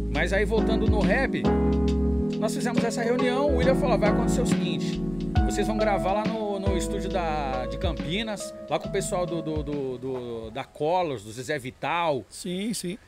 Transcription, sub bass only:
0.00 0.83 A1 loud
0.88 1.25 G#1 medium
1.46 2.20 C#2 loud
3.48 3.61 C#2 medium
3.63 4.00 F#1 loud
4.07 4.44 G#1 medium
4.94 5.31 E1 medium
5.37 6.11 F#1 medium
6.67 7.86 G#1 medium
7.84 8.21 F#1 medium
8.85 9.22 F#1 medium
10.43 10.56 G#1 medium
11.03 11.39 F#1 medium

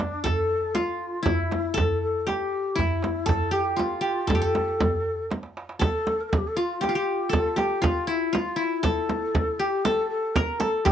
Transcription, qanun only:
0.00 1.24 D4 medium
0.24 1.41 A4 medium
0.75 1.29 F4 medium
1.23 2.62 E4 medium
1.74 2.91 A4 loud
2.27 3.51 G4 medium
2.75 3.82 E4 medium
3.26 4.27 A4 medium
3.51 4.00 G4 medium
3.76 5.11 F4 medium
4.01 4.34 G4 medium
4.27 4.41 A4 medium
4.35 5.60 G4 medium
4.42 5.59 A4 medium
5.79 6.97 A4 medium
6.57 6.88 F4 medium
6.81 6.95 G4 medium
6.89 7.81 F4 medium
6.95 7.56 G4 medium
7.29 8.47 A4 medium
7.56 8.82 G4 medium
7.82 8.13 F4 medium
8.07 8.39 E4 medium
8.33 8.62 F4 medium
8.56 9.95 E4 medium
8.83 9.85 A4 loud
9.59 10.85 G4 medium
9.85 10.42 A4 medium
10.36 10.66 A#4 medium
10.60 10.91 A4 medium
10.85 10.91 G4 medium

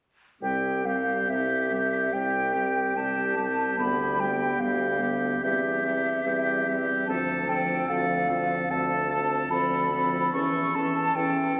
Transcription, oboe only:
0.43 0.85 G4 soft
0.87 1.29 G4 soft
1.30 1.72 G4 soft
1.74 2.14 G4 soft
2.15 2.54 G4 soft
2.54 2.95 G4 soft
2.96 3.36 G4 soft
3.37 3.77 G4 soft
3.78 4.18 G4 soft
4.21 4.60 G4 soft
4.61 5.01 G4 soft
5.02 5.42 G4 soft
5.44 5.84 G4 soft
5.86 6.26 G4 soft
6.27 6.67 G4 soft
6.69 7.08 G4 soft
7.10 7.49 A4 soft
7.50 7.88 A4 soft
7.89 8.29 A4 soft
8.30 8.69 A4 soft
8.71 9.10 A4 soft
9.11 9.51 A4 soft
9.51 9.80 A4 soft
9.93 10.33 A4 soft
10.35 10.75 A4 soft
10.76 11.15 A4 soft
11.17 11.56 A4 soft
11.57 11.60 A4 soft

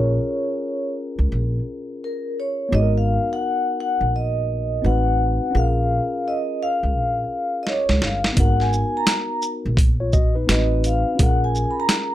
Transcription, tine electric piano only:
0.00 2.66 C#4 medium
0.00 2.67 F4 soft
0.00 2.69 G#4 soft
0.00 2.70 A#4 medium
2.69 4.78 B3 medium
2.69 4.79 D#4 medium
2.74 4.81 F#4 medium
2.74 2.82 G#4 soft
2.82 4.85 A#4 medium
4.82 5.54 C4 medium
4.82 5.54 D#4 medium
4.82 5.55 F#4 medium
4.82 5.55 B4 medium
5.51 8.31 C#4 medium
5.51 8.32 F4 medium
5.55 8.33 G#4 medium
5.55 8.35 A#4 medium
8.33 10.43 B3 medium
8.33 9.74 D#4 medium
8.38 9.76 F#4 medium
8.38 9.77 A#4 medium
10.00 10.13 F4 soft
10.00 10.13 C#5 medium
10.13 10.35 F#4 medium
10.13 10.34 D#5 medium
10.35 10.46 D#4 soft
10.35 10.49 B4 medium
10.46 10.56 B3 soft
10.46 11.19 D#4 soft
10.46 11.19 F#4 medium
10.46 11.20 B4 medium
10.53 11.21 C4 medium
11.15 12.14 C#4 medium
11.15 12.14 F4 soft
11.20 12.14 G#4 medium
11.20 12.14 A#4 medium

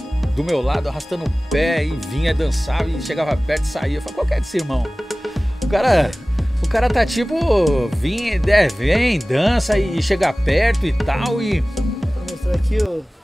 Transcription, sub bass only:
0.12 0.30 A#1 medium
0.63 0.72 A#1 medium
1.26 1.36 A#1 loud
1.52 1.62 G#1 medium
2.17 2.35 A#1 medium
2.42 2.61 A#1 medium
2.68 2.77 A#1 loud
2.80 2.90 A#1 medium
3.31 3.42 A#1 loud
3.57 3.67 G#1 medium
4.22 4.41 A#1 medium
4.73 4.82 A#1 loud
5.36 5.47 A#1 loud
5.62 5.72 G#1 medium
6.27 6.46 A#1 medium
6.53 6.71 A#1 medium
6.78 6.87 A#1 loud
6.90 7.00 A#1 medium
7.41 7.52 A#1 loud
7.67 7.77 G#1 medium
8.32 8.51 A#1 medium
8.83 8.92 A#1 medium
9.46 9.57 A#1 loud
9.72 9.82 G#1 medium
10.37 10.56 A#1 medium
10.63 10.81 A#1 medium
10.89 10.97 A#1 loud
11.00 11.11 A#1 medium
11.51 11.62 A#1 loud
11.77 11.88 G#1 medium
12.42 12.81 A#1 medium
12.80 12.86 F2 loud

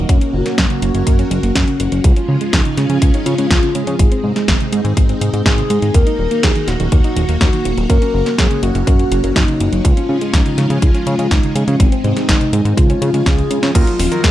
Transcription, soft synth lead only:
0.00 0.11 D#4 medium
0.09 0.35 C#4 medium
0.33 1.55 F#4 loud
1.56 2.06 C#4 medium
2.04 2.55 F4 loud
2.53 2.79 D#4 loud
2.77 3.15 C#4 loud
3.14 3.25 D#4 loud
3.26 3.49 F4 loud
3.50 3.76 F4 loud
3.75 4.24 G#4 loud
5.46 5.96 G#4 loud
5.94 6.45 A#4 loud
6.43 6.69 G#4 loud
6.68 7.40 F#4 loud
7.41 7.86 F#4 loud
7.90 8.35 A#4 loud
8.38 8.61 G#4 loud
8.63 9.38 F#4 loud
9.36 9.86 D#4 loud
9.85 10.35 F4 loud
10.34 10.72 D#4 medium
10.70 10.84 C#4 medium
10.82 11.30 F4 loud
11.31 11.69 D#4 loud
11.68 11.82 C#4 medium
11.80 12.04 C4 medium
12.04 12.30 C4 medium
12.29 12.79 D#4 medium
12.78 13.26 F4 medium
13.27 13.72 G#4 loud
13.75 14.26 F4 loud
14.24 14.31 G#4 loud

